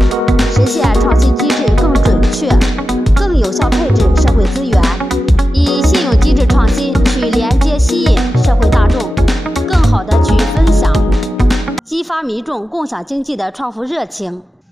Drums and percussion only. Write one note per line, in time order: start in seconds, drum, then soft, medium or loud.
0.01 snare medium
0.11 closed hi-hat medium
0.28 kick medium
0.28 closed hi-hat soft
0.39 snare loud
0.39 closed hi-hat medium
0.67 open hi-hat medium
0.84 kick loud
0.84 closed hi-hat medium
0.95 closed hi-hat medium
1.22 closed hi-hat medium
1.39 closed hi-hat medium
1.50 snare loud
1.50 closed hi-hat medium
1.68 kick medium
1.78 closed hi-hat medium
1.96 closed hi-hat soft
2.06 kick loud
2.06 closed hi-hat medium
2.23 snare medium
2.34 closed hi-hat medium
2.51 kick medium
2.51 closed hi-hat soft
2.61 snare loud
2.61 closed hi-hat medium
2.89 closed hi-hat medium
3.06 kick medium
3.06 closed hi-hat medium
3.17 closed hi-hat medium
3.44 closed hi-hat medium
3.62 kick medium
3.62 closed hi-hat medium
3.72 snare medium
3.72 closed hi-hat medium
4.00 kick medium
4.00 closed hi-hat medium
4.18 closed hi-hat soft
4.28 kick loud
4.28 closed hi-hat medium
4.45 snare medium
4.56 closed hi-hat medium
4.73 kick medium
4.73 closed hi-hat soft
4.83 snare loud
4.83 closed hi-hat medium
5.11 closed hi-hat medium
5.28 kick loud
5.28 closed hi-hat medium
5.39 closed hi-hat medium
5.67 closed hi-hat medium
5.84 closed hi-hat medium
5.95 snare loud
5.95 closed hi-hat medium
6.12 kick medium
6.22 closed hi-hat medium
6.40 closed hi-hat soft
6.50 kick loud
6.50 closed hi-hat medium
6.68 snare medium
6.78 closed hi-hat medium
6.95 kick medium
6.95 closed hi-hat soft
7.06 snare loud
7.06 closed hi-hat medium
7.33 closed hi-hat medium
7.51 kick medium
7.51 closed hi-hat medium
7.61 closed hi-hat medium
7.89 closed hi-hat medium
8.06 kick medium
8.06 closed hi-hat medium
8.17 snare medium
8.17 closed hi-hat medium
8.45 kick medium
8.45 closed hi-hat medium
8.62 closed hi-hat soft
8.72 kick loud
8.72 closed hi-hat medium
8.90 snare medium
9.00 closed hi-hat medium
9.17 kick medium
9.17 closed hi-hat soft
9.28 snare loud
9.28 closed hi-hat medium
9.56 closed hi-hat medium
9.73 kick loud
9.73 snare medium
9.73 closed hi-hat medium
9.84 closed hi-hat medium
10.11 closed hi-hat medium
10.29 kick medium
10.29 closed hi-hat medium
10.39 snare loud
10.39 closed hi-hat medium
10.57 kick medium
10.67 closed hi-hat medium
10.85 closed hi-hat soft
10.95 kick loud
10.95 closed hi-hat medium
11.12 snare medium
11.23 closed hi-hat medium
11.40 kick medium
11.40 closed hi-hat soft
11.50 snare loud
11.50 closed hi-hat medium